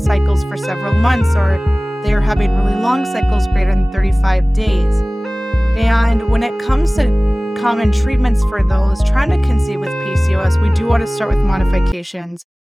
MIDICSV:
0, 0, Header, 1, 4, 480
1, 0, Start_track
1, 0, Tempo, 576923
1, 44, Time_signature, 4, 2, 24, 8
1, 9917, End_track
2, 0, Start_track
2, 0, Title_t, "Alto saxophone"
2, 0, Program_c, 0, 65
2, 51, Note_on_c, 0, 68, 105
2, 528, Note_on_c, 0, 72, 118
2, 540, Note_off_c, 0, 68, 0
2, 1007, Note_on_c, 0, 70, 108
2, 1019, Note_off_c, 0, 72, 0
2, 1241, Note_off_c, 0, 70, 0
2, 1246, Note_on_c, 0, 68, 113
2, 1931, Note_off_c, 0, 68, 0
2, 1966, Note_on_c, 0, 66, 98
2, 3612, Note_off_c, 0, 66, 0
2, 3887, Note_on_c, 0, 68, 96
2, 4368, Note_on_c, 0, 72, 115
2, 4380, Note_off_c, 0, 68, 0
2, 4802, Note_off_c, 0, 72, 0
2, 4802, Note_on_c, 0, 72, 75
2, 4850, Note_on_c, 0, 70, 103
2, 4862, Note_off_c, 0, 72, 0
2, 5089, Note_on_c, 0, 68, 105
2, 5102, Note_off_c, 0, 70, 0
2, 5807, Note_off_c, 0, 68, 0
2, 5813, Note_on_c, 0, 68, 98
2, 7455, Note_off_c, 0, 68, 0
2, 7727, Note_on_c, 0, 68, 98
2, 8172, Note_off_c, 0, 68, 0
2, 8206, Note_on_c, 0, 72, 116
2, 8691, Note_on_c, 0, 70, 109
2, 8703, Note_off_c, 0, 72, 0
2, 8929, Note_on_c, 0, 68, 103
2, 8942, Note_off_c, 0, 70, 0
2, 9650, Note_on_c, 0, 70, 109
2, 9662, Note_off_c, 0, 68, 0
2, 9917, Note_off_c, 0, 70, 0
2, 9917, End_track
3, 0, Start_track
3, 0, Title_t, "Tine electric piano"
3, 0, Program_c, 1, 4
3, 0, Control_c, 1, 64, 127
3, 21, Note_on_c, 1, 49, 67
3, 35, Note_on_c, 1, 61, 64
3, 49, Note_on_c, 1, 65, 61
3, 56, Control_c, 1, 64, 0
3, 62, Note_on_c, 1, 67, 59
3, 116, Note_off_c, 1, 67, 0
3, 117, Note_on_c, 1, 68, 74
3, 190, Control_c, 1, 64, 127
3, 1679, Note_off_c, 1, 49, 0
3, 1686, Note_off_c, 1, 61, 0
3, 1693, Note_off_c, 1, 65, 0
3, 1715, Note_on_c, 1, 49, 53
3, 1722, Note_on_c, 1, 61, 45
3, 1726, Note_off_c, 1, 68, 0
3, 1729, Note_on_c, 1, 65, 47
3, 1736, Note_on_c, 1, 68, 56
3, 1941, Note_on_c, 1, 54, 66
3, 1945, Note_off_c, 1, 61, 0
3, 1955, Note_on_c, 1, 61, 62
3, 1959, Note_off_c, 1, 49, 0
3, 1966, Note_off_c, 1, 65, 0
3, 1968, Note_on_c, 1, 77, 62
3, 1970, Note_off_c, 1, 68, 0
3, 1976, Control_c, 1, 64, 0
3, 1982, Note_on_c, 1, 69, 59
3, 2036, Note_off_c, 1, 69, 0
3, 2037, Note_on_c, 1, 70, 74
3, 2128, Control_c, 1, 64, 127
3, 3839, Note_off_c, 1, 54, 0
3, 3846, Note_off_c, 1, 61, 0
3, 3853, Note_off_c, 1, 77, 0
3, 3862, Note_on_c, 1, 56, 63
3, 3876, Note_on_c, 1, 63, 58
3, 3880, Note_off_c, 1, 70, 0
3, 3890, Note_on_c, 1, 70, 61
3, 3896, Control_c, 1, 64, 0
3, 3903, Note_on_c, 1, 72, 71
3, 4062, Control_c, 1, 64, 127
3, 5760, Note_off_c, 1, 56, 0
3, 5767, Note_off_c, 1, 63, 0
3, 5774, Note_off_c, 1, 70, 0
3, 5780, Note_off_c, 1, 72, 0
3, 5784, Note_on_c, 1, 56, 69
3, 5797, Note_on_c, 1, 63, 60
3, 5811, Note_on_c, 1, 70, 59
3, 5826, Note_on_c, 1, 72, 72
3, 7005, Note_on_c, 1, 84, 74
3, 7228, Note_off_c, 1, 84, 0
3, 7244, Note_on_c, 1, 80, 79
3, 7467, Note_off_c, 1, 80, 0
3, 7484, Note_on_c, 1, 75, 72
3, 7681, Note_off_c, 1, 56, 0
3, 7687, Note_off_c, 1, 63, 0
3, 7694, Note_off_c, 1, 70, 0
3, 7702, Note_off_c, 1, 72, 0
3, 7704, Note_on_c, 1, 49, 68
3, 7707, Note_off_c, 1, 75, 0
3, 7717, Note_on_c, 1, 61, 61
3, 7732, Note_on_c, 1, 63, 50
3, 7734, Control_c, 1, 64, 0
3, 7745, Note_on_c, 1, 68, 76
3, 7785, Note_on_c, 1, 65, 60
3, 7791, Note_off_c, 1, 63, 0
3, 7866, Control_c, 1, 64, 127
3, 9361, Note_off_c, 1, 49, 0
3, 9367, Note_off_c, 1, 61, 0
3, 9381, Note_off_c, 1, 68, 0
3, 9394, Note_on_c, 1, 49, 48
3, 9398, Note_off_c, 1, 65, 0
3, 9400, Note_on_c, 1, 61, 48
3, 9408, Note_on_c, 1, 65, 47
3, 9414, Note_on_c, 1, 68, 59
3, 9624, Note_on_c, 1, 54, 68
3, 9627, Note_off_c, 1, 61, 0
3, 9637, Note_on_c, 1, 61, 59
3, 9639, Note_off_c, 1, 49, 0
3, 9641, Note_off_c, 1, 65, 0
3, 9649, Note_off_c, 1, 68, 0
3, 9651, Note_on_c, 1, 65, 61
3, 9653, Control_c, 1, 64, 0
3, 9665, Note_on_c, 1, 69, 62
3, 9717, Note_off_c, 1, 69, 0
3, 9720, Note_on_c, 1, 70, 73
3, 9802, Control_c, 1, 64, 127
3, 9917, Note_off_c, 1, 54, 0
3, 9917, Note_off_c, 1, 61, 0
3, 9917, Note_off_c, 1, 65, 0
3, 9917, Note_off_c, 1, 70, 0
3, 9917, End_track
4, 0, Start_track
4, 0, Title_t, "Sub bass"
4, 0, Program_c, 2, 38
4, 45, Note_on_c, 2, 37, 110
4, 327, Note_off_c, 2, 37, 0
4, 765, Note_on_c, 2, 39, 99
4, 943, Note_off_c, 2, 39, 0
4, 1003, Note_on_c, 2, 39, 97
4, 1286, Note_off_c, 2, 39, 0
4, 1382, Note_on_c, 2, 37, 98
4, 1457, Note_off_c, 2, 37, 0
4, 1724, Note_on_c, 2, 29, 87
4, 1903, Note_off_c, 2, 29, 0
4, 1964, Note_on_c, 2, 30, 112
4, 2246, Note_off_c, 2, 30, 0
4, 2682, Note_on_c, 2, 34, 96
4, 2861, Note_off_c, 2, 34, 0
4, 2922, Note_on_c, 2, 30, 107
4, 3205, Note_off_c, 2, 30, 0
4, 3303, Note_on_c, 2, 30, 94
4, 3378, Note_off_c, 2, 30, 0
4, 3402, Note_on_c, 2, 32, 98
4, 3642, Note_on_c, 2, 30, 86
4, 3655, Note_off_c, 2, 32, 0
4, 3822, Note_off_c, 2, 30, 0
4, 3882, Note_on_c, 2, 32, 109
4, 4165, Note_off_c, 2, 32, 0
4, 4602, Note_on_c, 2, 34, 93
4, 4781, Note_off_c, 2, 34, 0
4, 4842, Note_on_c, 2, 34, 114
4, 5125, Note_off_c, 2, 34, 0
4, 5223, Note_on_c, 2, 32, 98
4, 5298, Note_off_c, 2, 32, 0
4, 5562, Note_on_c, 2, 30, 92
4, 5742, Note_off_c, 2, 30, 0
4, 5803, Note_on_c, 2, 32, 111
4, 6085, Note_off_c, 2, 32, 0
4, 6523, Note_on_c, 2, 36, 100
4, 6702, Note_off_c, 2, 36, 0
4, 6762, Note_on_c, 2, 32, 99
4, 7045, Note_off_c, 2, 32, 0
4, 7143, Note_on_c, 2, 32, 90
4, 7218, Note_off_c, 2, 32, 0
4, 7243, Note_on_c, 2, 34, 93
4, 7422, Note_off_c, 2, 34, 0
4, 7484, Note_on_c, 2, 32, 86
4, 7663, Note_off_c, 2, 32, 0
4, 7724, Note_on_c, 2, 37, 112
4, 8006, Note_off_c, 2, 37, 0
4, 8443, Note_on_c, 2, 39, 99
4, 8622, Note_off_c, 2, 39, 0
4, 8685, Note_on_c, 2, 39, 101
4, 8967, Note_off_c, 2, 39, 0
4, 9062, Note_on_c, 2, 37, 94
4, 9138, Note_off_c, 2, 37, 0
4, 9404, Note_on_c, 2, 29, 87
4, 9583, Note_off_c, 2, 29, 0
4, 9644, Note_on_c, 2, 30, 116
4, 9917, Note_off_c, 2, 30, 0
4, 9917, End_track
0, 0, End_of_file